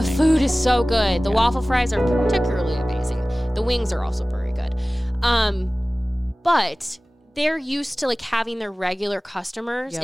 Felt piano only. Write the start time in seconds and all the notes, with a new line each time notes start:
Already playing: B1 F#2 D4 F#4 B4
0.20 D4
0.49 F#4
0.78 D4
1.07 F#2
1.37 F#4
1.67 F#2
1.97 B1 B4
2.04 B2
2.11 D4
2.18 F#4
2.25 A4
2.32 F#5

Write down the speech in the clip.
the food is so good. The waffle fries are particularly amazing. The wings are also very good. Um, but they're used to like having their regular customers Yep.